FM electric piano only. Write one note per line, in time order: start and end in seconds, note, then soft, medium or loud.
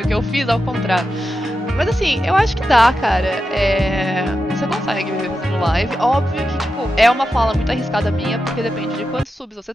0.03 0.69 A#2 medium
0.03 0.70 F#3 medium
0.03 0.70 G#3 medium
0.03 0.70 D#4 medium
0.74 3.29 A#2 medium
0.74 3.30 F#3 medium
0.74 3.30 G#3 medium
0.74 3.31 D#4 medium
3.79 4.44 C#3 medium
3.79 4.45 F#3 medium
3.79 4.45 G#3 medium
3.79 4.45 D#4 medium
4.49 7.04 C#3 medium
4.49 7.05 F#3 medium
4.49 7.05 G#3 medium
4.49 7.06 D#4 medium
7.54 8.19 C#3 medium
7.54 8.20 F3 medium
7.54 8.20 C4 medium
7.54 8.20 D#4 medium
8.24 9.23 C#3 medium
8.24 9.23 F3 medium
8.24 9.23 C4 medium
8.24 9.23 D#4 medium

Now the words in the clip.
O que eu fiz ao contrário. Mas assim, eu acho que dá, cara. É... Você consegue viver fazendo live. Óbvio que, tipo, é uma fala muito arriscada minha, porque depende de quantos subs você